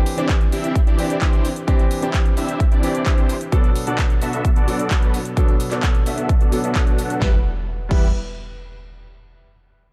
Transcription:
Already playing: grand piano E3 C4 D4 G4
0.06 open hi-hat, shaker
0.17 grand piano E3 C4 D4 G4, supersaw synth C4 D4 E4 G4 D5, closed hi-hat, shaker
0.29 kick, clap, closed hi-hat, shaker
0.41 closed hi-hat, shaker
0.52 supersaw synth C4 D4 E4 G4 E5, open hi-hat, shaker
0.64 closed hi-hat, shaker
0.75 kick, closed hi-hat, shaker
0.87 supersaw synth C4 D4 E4 G4 D5, closed hi-hat, shaker
0.97 grand piano E3 C4 D4 G4, open hi-hat, shaker
1.10 closed hi-hat, shaker
1.21 supersaw synth C4 D4 E4 G4 C5, kick, clap, closed hi-hat, shaker
1.33 closed hi-hat, shaker
1.45 open hi-hat, shaker
1.56 closed hi-hat, shaker
1.67 grand piano E3 C4 D4 G4, supersaw synth C4 D4 E4 G4 D5, kick, closed hi-hat, shaker
1.79 closed hi-hat, shaker
1.91 open hi-hat, shaker
2.01 grand piano E3 C4 D4 G4, supersaw synth C4 D4 E4 G4 D5, closed hi-hat, shaker
2.14 kick, clap, closed hi-hat, shaker
2.26 closed hi-hat, shaker
2.37 supersaw synth C4 D4 E4 G4 E5, open hi-hat, shaker
2.48 closed hi-hat, shaker
2.60 kick, closed hi-hat, shaker
2.71 supersaw synth C4 D4 E4 G4 D5, closed hi-hat, shaker
2.82 grand piano E3 C4 D4 G4, open hi-hat, shaker
2.95 closed hi-hat, shaker
3.06 supersaw synth C4 D4 E4 G4 C5, kick, clap, closed hi-hat, shaker
3.18 closed hi-hat, shaker
3.29 open hi-hat, shaker
3.41 closed hi-hat, shaker
3.52 grand piano B2 F#3 B3 D4 A4, supersaw synth B3 D4 F#4 A4 D5, kick, closed hi-hat, shaker
3.64 closed hi-hat, shaker
3.75 open hi-hat, shaker
3.86 grand piano B2 F#3 B3 D4 A4, supersaw synth B3 D4 F#4 A4 D5, closed hi-hat, shaker
3.98 kick, clap, closed hi-hat, shaker
4.10 closed hi-hat, shaker
4.22 supersaw synth B3 D4 F#4 A4 E5, open hi-hat, shaker
4.33 closed hi-hat, shaker
4.45 kick, closed hi-hat, shaker
4.56 supersaw synth B3 D4 F#4 A4 D5, closed hi-hat, shaker
4.67 grand piano B2 F#3 B3 D4 A4, open hi-hat, shaker
4.79 closed hi-hat, shaker
4.91 supersaw synth B3 D4 F#4 A4 B4, kick, clap, closed hi-hat, shaker
5.02 closed hi-hat, shaker
5.14 open hi-hat, shaker
5.25 closed hi-hat, shaker
5.36 grand piano B2 F#3 B3 D4 A4, supersaw synth B3 D4 F#4 A4 D5, kick, closed hi-hat, shaker
5.48 closed hi-hat, shaker
5.60 open hi-hat, shaker
5.70 grand piano B2 F#3 B3 D4 A4, supersaw synth B3 D4 F#4 A4 D5, clap, closed hi-hat, shaker
5.83 kick, clap, closed hi-hat, shaker
5.95 closed hi-hat, shaker
6.06 supersaw synth B3 D4 F#4 A4 E5, open hi-hat, shaker
6.18 closed hi-hat, shaker
6.29 kick, closed hi-hat, shaker
6.41 supersaw synth B3 D4 F#4 A4 D5, closed hi-hat, shaker
6.51 grand piano B2 F#3 B3 D4 A4, open hi-hat, shaker
6.64 supersaw synth B3 D4 F#4 A4 E5, closed hi-hat, shaker
6.75 supersaw synth B3 D4 F#4 A4 F#5, kick, clap, closed hi-hat, shaker
6.87 closed hi-hat, shaker
6.99 open hi-hat, shaker
7.10 closed hi-hat, shaker
7.20 analog synth bass E2, grand piano G3 B3 E4 B4, supersaw synth E4 G4 B4, kick, snare, impact
7.89 analog synth bass E2, grand piano G3 B3 E4 B4, supersaw synth E4 G4 B4, kick, crash

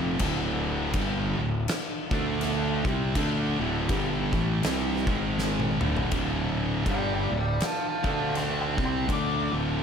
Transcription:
Already playing: fingered electric bass F1, distorted electric guitar F2 C3 F3
0.19 fingered electric bass D1, distorted electric guitar D2 A2 D3, kick, crash
0.94 fingered electric bass G1, distorted electric guitar G2 D3 G3, kick, crash
1.37 fingered electric bass D1, distorted electric guitar D2 A2
1.68 snare, crash
2.11 fingered electric bass D2, distorted electric guitar D3 A3 D4, kick
2.41 snare, crash
2.85 fingered electric bass C2, distorted electric guitar C3 G3 C4, kick
3.15 fingered electric bass D2, distorted electric guitar D3 A3 D4, kick, crash
3.58 fingered electric bass D1, distorted electric guitar D2 A2 D3
3.89 fingered electric bass G1, distorted electric guitar G2 D3 G3, kick, crash
4.33 fingered electric bass A1, distorted electric guitar A2 E3 A3, kick
4.63 fingered electric bass C2, distorted electric guitar C3 G3 C4, snare, crash
5.06 fingered electric bass G#1, distorted electric guitar G#2 D#3 G#3, kick
5.39 snare
5.60 high tom
5.80 fingered electric bass D1, distorted electric guitar D2 A2 D3, mid tom
5.97 floor tom
6.11 fingered electric bass D1, distorted electric guitar D2 A2 D3, kick, crash
6.86 fingered electric bass G1, distorted electric guitar G2 D3 G3, kick, crash
6.90 lead electric guitar D5 G5
7.14 lead electric guitar D5 G5
7.30 fingered electric bass D1, distorted electric guitar D2 A2
7.40 lead electric guitar D5 G5
7.60 lead electric guitar F5, snare, crash
7.65 lead electric guitar A5
7.89 lead electric guitar F5 A5
8.03 fingered electric bass D2, distorted electric guitar D3 A3 D4, kick
8.11 lead electric guitar F5 A5
8.35 lead electric guitar G5 C6, snare, crash
8.61 lead electric guitar G5 C6
8.77 fingered electric bass C2, distorted electric guitar C3 G3 C4, kick
8.85 lead electric guitar G5 C6
9.07 fingered electric bass D2, distorted electric guitar D3 A3 D4, kick, crash
9.12 lead electric guitar D6
9.52 fingered electric bass D1, distorted electric guitar D2 A2 D3

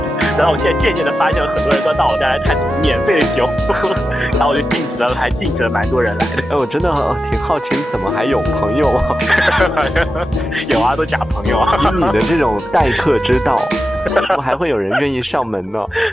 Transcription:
Already playing: horn section C3 G#3 D#4, upright piano C#3 F4 C5 C#5 D#5, tonewheel organ D#3 F3 G#3 D#4
0.06 upright piano C#3 F4 C5 C#5, muted fingered electric bass stroke, shaker
0.10 upright piano F5
0.20 fingered electric bass D#2, flugelhorn G#4, finger snap, snare, closed hi-hat, shaker
0.44 shaker
0.57 fingered electric bass C#2, upright piano C#3 D#4 G#4, flugelhorn C5, closed hi-hat, shaker
0.62 upright piano D#5
0.66 upright piano F4
0.80 kick, closed hi-hat, shaker
0.96 flugelhorn C#5, closed hi-hat, shaker
1.19 shaker
1.33 flugelhorn D#5, muted fingered electric bass stroke, kick, closed hi-hat
1.56 fingered electric bass C#2, snare, closed hi-hat, shaker
1.70 finger snap, snare, closed hi-hat, shaker
1.94 fingered electric bass C2, shaker
2.08 fingered electric bass E1, flugelhorn D#5, closed hi-hat
2.31 shaker
2.45 fingered electric bass F1, tonewheel organ D#3 G#3 B3 F4, upright piano F3 F4 G#4 B4, horn section G#3 B3 F4, flugelhorn B4, kick, closed hi-hat, shaker
2.49 upright piano D#5
2.69 flugelhorn C#5, shaker
2.83 kick, closed hi-hat, shaker
3.05 upright piano F3 F4 G#4 B4, muted fingered electric bass stroke, shaker
3.09 upright piano F5
3.21 fingered electric bass A#1, flugelhorn D#5, finger snap, snare, closed hi-hat, shaker
3.44 shaker
3.58 fingered electric bass G#1, kick, closed hi-hat, shaker
3.81 snare, closed hi-hat, shaker
3.95 fingered electric bass B1, horn section D#3 B3 F#4, tonewheel organ A3 F#4, kick, closed hi-hat, shaker
4.18 shaker
4.32 upright piano B2 B3 A4 C#5 D5, kick, closed hi-hat
4.43 upright piano D#5
4.56 fingered electric bass A1, closed hi-hat, shaker
4.70 finger snap, snare, closed hi-hat, shaker
4.93 muted fingered electric bass stroke, shaker
5.08 fingered electric bass B1, closed hi-hat
5.31 kick, shaker
5.44 fingered electric bass E2, upright piano E3 B3 F#4 G#4, flugelhorn C#5, kick, closed hi-hat, shaker
5.48 upright piano C5
5.55 upright piano C#5
5.68 shaker
5.83 kick, closed hi-hat
6.06 flugelhorn B4, closed hi-hat, shaker
6.20 finger snap, snare, closed hi-hat, shaker
6.44 shaker
6.58 flugelhorn A#4, muted fingered electric bass stroke, closed hi-hat
6.80 fingered electric bass C#2, kick, closed hi-hat, shaker
6.96 flugelhorn G#4, closed hi-hat, shaker
7.18 shaker
7.32 kick, closed hi-hat, shaker
7.55 flugelhorn B4, closed hi-hat, shaker
7.70 finger snap, muted fingered electric bass stroke, snare, closed hi-hat, shaker
7.93 fingered electric bass G#1, shaker
8.07 upright piano E3 B3 F#4 G#4, flugelhorn D#5, open hi-hat, shaker
8.11 upright piano E4
8.30 fingered electric bass D2, shaker
8.44 fingered electric bass D#2, upright piano D#3 A#3 E4 G4, kick, closed hi-hat, shaker
8.48 upright piano B4
8.55 upright piano C#5
8.68 shaker
8.83 kick, closed hi-hat
9.06 shaker
9.20 finger snap, snare, closed hi-hat, shaker
9.43 shaker
9.57 upright piano D#3 A#3 E4 F#4 C#5, kick, closed hi-hat
9.67 upright piano G4
9.81 fingered electric bass C#2, snare, shaker
9.96 kick, closed hi-hat, shaker
10.18 shaker
10.32 upright piano D#3 A#3 E4 G4, kick, closed hi-hat, shaker
10.36 upright piano C#5
10.56 snare, shaker
10.70 fingered electric bass A#1, finger snap, snare, closed hi-hat, shaker
10.93 shaker
11.08 fingered electric bass D#2, closed hi-hat, shaker
11.30 kick, closed hi-hat, shaker
11.44 fingered electric bass G#1, upright piano G#3 D#4 F#4 G#4 B4, flugelhorn C#5, kick, closed hi-hat, shaker
11.49 upright piano C5
11.55 upright piano C#5
11.69 shaker
11.83 kick, closed hi-hat
12.06 flugelhorn B4, closed hi-hat, shaker
12.20 finger snap, snare, closed hi-hat, shaker
12.43 shaker
12.59 flugelhorn A#4, muted fingered electric bass stroke, closed hi-hat
12.80 fingered electric bass F#1, kick, snare, closed hi-hat, shaker
12.96 flugelhorn B4, closed hi-hat, shaker
13.18 shaker
13.33 kick, closed hi-hat, shaker
13.57 flugelhorn D#5, snare, shaker
13.70 finger snap, muted fingered electric bass stroke, snare, closed hi-hat, shaker
13.94 fingered electric bass F1, shaker
14.07 upright piano G#3 D#4 F#4 A#4 B4, flugelhorn D5, closed hi-hat, shaker
14.11 upright piano G#4

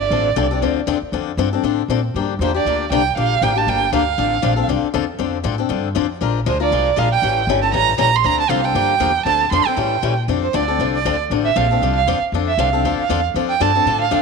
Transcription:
Already playing: violin D5
0.10 upright bass A1, steel-string acoustic guitar D3 F3 C4 D4 A4
0.36 upright bass C2, steel-string acoustic guitar D3 F3 C4 D4 A4
0.51 steel-string acoustic guitar C4 D4 A4
0.61 upright bass D2, steel-string acoustic guitar D3 F3 C4 D4 A4
0.87 upright bass E2, steel-string acoustic guitar D3 F3 C4 D4 A4
1.02 muted upright bass stroke
1.12 upright bass F2, steel-string acoustic guitar D3 F3 C4 D4 A4
1.37 upright bass G2, steel-string acoustic guitar D3 F3 C4 D4 A4
1.53 steel-string acoustic guitar C4 D4 A4
1.63 upright bass A2, steel-string acoustic guitar D3 F3 C4 D4 A4
1.88 upright bass A#2, steel-string acoustic guitar D3 F3 C4 D4 A4
2.14 upright bass G2, steel-string acoustic guitar D3 F3 A#3 D4 G4
2.39 upright bass E2, steel-string acoustic guitar D3 F3 A#3 D4 G4, violin C5
2.54 steel-string acoustic guitar A#3 D4 G4, violin D5
2.65 upright bass D2, steel-string acoustic guitar D3 F3 A#3 D4 G4
2.90 upright bass C2, steel-string acoustic guitar D3 F3 A#3 D4 G4, violin G5
3.16 upright bass A#1, steel-string acoustic guitar D3 F3 A#3 D4 G4, violin F5
3.41 upright bass A1, steel-string acoustic guitar D3 F3 A#3 D4 G4, violin G5
3.56 steel-string acoustic guitar A#3 D4 G4, violin A5
3.67 upright bass G1, steel-string acoustic guitar D3 F3 A#3 D4 G4, violin G5
3.92 upright bass D2, steel-string acoustic guitar D3 F3 A#3 D4 G4, violin F5
4.18 upright bass A1, steel-string acoustic guitar D3 F3 C4 D4 A4
4.42 upright bass A#1, steel-string acoustic guitar D3 F3 C4 D4 A4
4.56 steel-string acoustic guitar C4 D4 A4
4.68 upright bass C2, steel-string acoustic guitar D3 F3 C4 D4 A4
4.83 muted upright bass stroke
4.94 upright bass E2, steel-string acoustic guitar D3 F3 C4 D4 A4
5.19 upright bass F2, steel-string acoustic guitar D3 F3 C4 D4 A4
5.44 upright bass A2, steel-string acoustic guitar D3 F3 C4 D4 A4
5.58 steel-string acoustic guitar C4 D4 A4
5.69 upright bass G2, steel-string acoustic guitar D3 F3 C4 D4 A4
5.95 upright bass F2, steel-string acoustic guitar D3 F3 C4 D4 A4
6.21 upright bass A#1, steel-string acoustic guitar F3 G#3 D4 F4 A#4
6.46 upright bass D2, steel-string acoustic guitar F3 G#3 D4 F4 A#4, violin C5
6.60 steel-string acoustic guitar D4 F4 A#4, violin D5
6.71 upright bass C2, steel-string acoustic guitar F3 G#3 D4 F4 A#4
6.96 upright bass A#1, steel-string acoustic guitar F3 G#3 D4 F4 A#4, violin F5
7.12 violin G5
7.22 upright bass A1, steel-string acoustic guitar E3 G3 C#4 E4 A4
7.47 upright bass G1, steel-string acoustic guitar E3 G3 C#4 E4 A4
7.62 steel-string acoustic guitar C#4 E4 A4, violin A5
7.73 upright bass A1, steel-string acoustic guitar E3 G3 C#4 E4 A4, violin A#5
7.98 upright bass A#1, steel-string acoustic guitar E3 G3 C#4 E4 A4, violin A#5
8.16 violin C6
8.24 upright bass D2, steel-string acoustic guitar D3 F3 C4 D4 A4, violin A#5
8.40 violin A5
8.49 upright bass C2, steel-string acoustic guitar D3 F3 C4 D4 A4, violin F5
8.64 steel-string acoustic guitar C4 D4 A4, violin G5
8.75 upright bass G2, steel-string acoustic guitar D3 F3 A#3 D4 G4
9.00 upright bass E2, steel-string acoustic guitar D3 F3 A#3 D4 G4
9.25 upright bass D2, steel-string acoustic guitar D3 F3 C4 D4 A4, violin A5
9.51 upright bass F2, steel-string acoustic guitar D3 F3 C4 D4 A4, violin C6
9.66 steel-string acoustic guitar C4 D4 A4, violin G5, muted upright bass stroke
9.76 upright bass A2, steel-string acoustic guitar E3 G3 C#4 E4 A4
10.03 upright bass A#2, steel-string acoustic guitar E3 G3 C#4 E4 A4
10.28 upright bass F2, steel-string acoustic guitar D3 F3 C4 D4 A4
10.43 violin C5
10.53 upright bass D2, steel-string acoustic guitar D3 F3 C4 D4 A4, violin D5
10.68 steel-string acoustic guitar C4 D4 A4
10.79 upright bass C2, steel-string acoustic guitar D3 F3 C4 D4 A4
10.94 violin D5
11.05 upright bass D2, steel-string acoustic guitar D3 F3 C4 D4 A4
11.30 upright bass A1, steel-string acoustic guitar D3 F3 C4 D4 A4
11.45 violin E5
11.56 upright bass A#1, steel-string acoustic guitar D3 F3 C4 D4 A4, violin F5
11.71 steel-string acoustic guitar C4 D4 A4
11.82 upright bass C2, steel-string acoustic guitar D3 F3 C4 D4 A4
11.96 violin F5
12.07 upright bass E2, steel-string acoustic guitar D3 F3 C4 D4 A4
12.21 muted upright bass stroke
12.32 upright bass F2, steel-string acoustic guitar D3 F3 C4 D4 A4
12.48 violin E5
12.57 upright bass C2, steel-string acoustic guitar D3 F3 C4 D4 A4, violin F5
12.73 steel-string acoustic guitar C4 D4 A4
12.84 upright bass D2, steel-string acoustic guitar D3 F3 C4 D4 A4
12.98 violin F5, muted upright bass stroke
13.09 upright bass E2, steel-string acoustic guitar D3 F3 C4 D4 A4
13.34 upright bass F2, steel-string acoustic guitar D3 F3 C4 D4 A4
13.49 violin G5
13.60 upright bass G2, steel-string acoustic guitar D3 F3 C4 D4 A4, violin A5
13.75 steel-string acoustic guitar C4 D4 A4
13.85 upright bass A2, steel-string acoustic guitar D3 F3 C4 D4 A4
14.01 violin F5
14.11 upright bass F2, steel-string acoustic guitar D3 F3 C4 D4 A4

